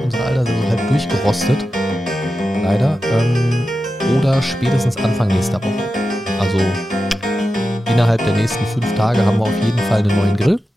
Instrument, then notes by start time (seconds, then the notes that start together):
harpsichord
Already playing: C4 C5
0.14 D2 A#4
0.46 F2 G#4
0.62 G2
0.78 G#2 F4
0.94 F2
1.10 D2 A#3 G4
1.25 F2
1.41 G#2 C4 G#4
1.73 G2 D4 A#4
1.90 F2
2.06 D#2 D#4 G4
2.22 F2
2.39 G2
2.55 G#2
2.71 G2
3.02 D#2 G4 A#4
3.19 G#4
3.35 G4
3.51 G#4
3.68 A#4
3.84 C5
4.00 E2 G3 G4
4.33 F2 D4
4.49 C4
4.65 G2 A#3
4.97 C3 G#3 E4
5.30 A#2 G3
5.62 C3 G#3
5.78 A#3
5.94 G#2 C4 F4
6.10 G4
6.26 G2 D4 G#4
6.42 A#4
6.58 F2 D#4 G#4
6.75 G4
6.90 G2 C4 F4
7.23 G#2 A#3 D#4
7.39 G#3
7.54 A#2 G3 D4
7.86 D3 F3 A#3
8.19 C3 D#3 F4
8.35 D#4
8.50 A#2 D3 D4
8.82 G#2 F3 C4
9.14 G2 G3 A#3
9.45 F2 G#3 C4
9.62 D4
9.78 G2 G3 D#4
10.09 G#2 F3 F4
10.41 A#2 D#3 G4